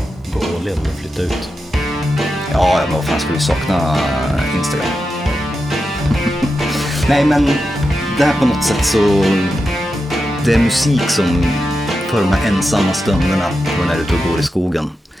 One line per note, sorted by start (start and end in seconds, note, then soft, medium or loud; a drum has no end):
0.00 0.23 C2 medium
0.24 0.41 D2 medium
0.24 open hi-hat medium
0.33 kick medium
0.40 0.68 G2 medium
0.40 snare loud
0.40 open hi-hat medium
0.69 0.84 D2 medium
0.69 open hi-hat soft
0.77 kick medium
0.84 1.27 D2 medium
0.84 kick medium
0.84 open hi-hat medium
1.13 open hi-hat medium
1.29 1.72 F2 medium
1.29 snare medium
1.29 open hi-hat medium
1.57 open hi-hat medium
1.73 2.00 D2 medium
1.73 2.01 D3 loud
1.73 5.24 A3 medium
1.73 5.24 F4 medium
1.73 5.24 D5 medium
1.73 kick loud
1.73 open hi-hat medium
2.02 2.17 D2 medium
2.02 2.16 D3 medium
2.02 open hi-hat medium
2.17 2.44 G2 medium
2.17 2.45 G3 loud
2.17 snare loud
2.17 open hi-hat medium
2.46 2.61 D2 medium
2.46 2.60 D3 medium
2.46 open hi-hat soft
2.54 kick medium
2.62 2.88 F2 medium
2.62 2.90 F3 loud
2.62 kick medium
2.62 open hi-hat medium
2.89 3.04 D2 medium
2.89 3.04 D3 medium
2.89 open hi-hat medium
3.04 3.31 D2 medium
3.04 3.34 D3 medium
3.04 open hi-hat medium
3.08 snare loud
3.33 3.49 D2 medium
3.33 3.48 D3 medium
3.33 open hi-hat soft
3.50 3.76 C2 medium
3.50 3.78 C3 medium
3.50 kick loud
3.50 open hi-hat medium
3.76 3.93 D2 medium
3.76 3.92 D3 medium
3.76 open hi-hat medium
3.94 4.20 G2 medium
3.94 4.22 G3 loud
3.94 snare medium
3.94 open hi-hat medium
4.22 4.37 D2 medium
4.22 4.36 D3 medium
4.22 open hi-hat soft
4.30 kick medium
4.38 4.79 D2 medium
4.38 4.81 D3 loud
4.38 kick medium
4.38 open hi-hat medium
4.66 open hi-hat medium
4.81 5.24 F2 medium
4.81 5.26 F3 medium
4.81 snare loud
4.81 open hi-hat medium
5.10 open hi-hat soft
5.25 5.52 D2 medium
5.25 5.54 D3 loud
5.25 8.76 F4 medium
5.25 8.76 A4 medium
5.25 8.75 D5 medium
5.25 kick loud
5.25 open hi-hat medium
5.54 5.70 D2 medium
5.54 5.68 D3 medium
5.54 open hi-hat medium
5.70 5.97 G2 medium
5.70 5.98 G3 loud
5.70 snare loud
5.70 open hi-hat medium
5.98 6.12 D2 medium
5.98 6.12 D3 medium
5.98 open hi-hat medium
6.06 kick medium
6.13 6.40 F2 medium
6.13 6.42 F3 loud
6.13 kick medium
6.13 open hi-hat medium
6.42 6.57 D2 medium
6.42 6.57 D3 medium
6.42 open hi-hat medium
6.58 6.84 D2 medium
6.58 6.86 D3 loud
6.58 snare loud
6.58 open hi-hat medium
6.86 7.01 D2 medium
6.86 7.00 D3 medium
6.86 open hi-hat soft
7.02 7.29 C2 medium
7.02 7.31 C3 loud
7.02 kick loud
7.02 open hi-hat medium
7.31 7.46 D2 medium
7.31 7.45 D3 medium
7.31 open hi-hat medium
7.39 kick medium
7.47 7.73 G2 medium
7.47 7.75 G3 loud
7.47 snare loud
7.47 open hi-hat medium
7.75 7.90 D2 medium
7.75 7.88 D3 medium
7.75 open hi-hat medium
7.83 kick medium
7.91 8.17 F2 medium
7.91 8.17 F3 loud
7.91 kick medium
7.91 open hi-hat medium
8.18 8.76 D2 medium
8.18 8.78 D3 medium
8.18 open hi-hat medium
8.36 high tom medium
8.65 snare medium
8.73 snare medium
8.79 9.05 D2 medium
8.79 9.06 D3 medium
8.79 8.95 A#4 medium
8.79 8.95 D#5 medium
8.79 8.95 F#5 medium
8.79 kick loud
8.79 open hi-hat medium
8.79 crash medium
8.95 12.30 A4 medium
8.95 12.30 D5 medium
8.95 12.30 F5 medium
9.06 9.22 D2 medium
9.06 9.21 D3 medium
9.06 open hi-hat medium
9.22 9.49 G2 medium
9.22 9.50 G3 loud
9.22 snare loud
9.22 open hi-hat medium
9.51 9.65 D2 medium
9.51 9.65 D3 medium
9.51 open hi-hat soft
9.58 kick medium
9.66 9.93 F2 medium
9.66 9.93 F3 loud
9.66 kick medium
9.66 open hi-hat medium
9.93 10.10 D2 medium
9.93 10.08 D3 medium
9.93 open hi-hat medium
10.10 10.37 D2 medium
10.10 10.38 D3 loud
10.10 snare loud
10.10 open hi-hat medium
10.38 10.54 D2 medium
10.38 10.53 D3 medium
10.38 open hi-hat medium
10.54 10.81 C2 medium
10.54 10.83 C3 medium
10.54 kick loud
10.54 open hi-hat medium
10.82 10.97 D2 medium
10.82 10.97 D3 medium
10.82 open hi-hat medium
10.98 11.24 G2 medium
10.98 11.27 G3 loud
10.98 snare loud
10.98 open hi-hat medium
11.25 11.42 D2 medium
11.25 11.41 D3 medium
11.25 open hi-hat soft
11.35 kick medium
11.43 11.85 D2 medium
11.43 11.87 D3 loud
11.43 kick medium
11.43 open hi-hat medium
11.71 open hi-hat medium
11.87 12.30 F2 medium
11.87 12.32 F3 loud
11.87 snare loud
11.87 open hi-hat medium
12.16 open hi-hat soft
12.32 12.59 D2 medium
12.32 12.60 D3 medium
12.32 14.48 A4 medium
12.32 14.48 D5 medium
12.32 14.48 F5 medium
12.32 kick loud
12.32 open hi-hat medium
12.61 12.77 D2 medium
12.61 12.74 D3 medium
12.61 open hi-hat medium
12.77 13.04 G2 medium
12.77 13.04 G3 loud
12.77 snare loud
12.77 open hi-hat medium
13.05 13.21 D2 medium
13.05 13.19 D3 medium
13.05 open hi-hat medium
13.13 kick medium
13.21 13.47 F2 medium
13.21 13.49 F3 loud
13.21 kick medium
13.21 open hi-hat medium
13.48 13.64 D2 medium
13.48 13.63 D3 medium
13.48 open hi-hat medium
13.66 13.91 D2 medium
13.66 13.93 D3 medium
13.66 snare loud
13.66 open hi-hat medium
13.93 14.08 D2 medium
13.93 14.07 D3 medium
13.93 open hi-hat medium
14.09 14.36 C2 medium
14.09 14.37 C3 loud
14.09 kick loud
14.09 open hi-hat medium
14.37 14.48 D2 medium
14.37 14.48 D3 medium
14.37 open hi-hat medium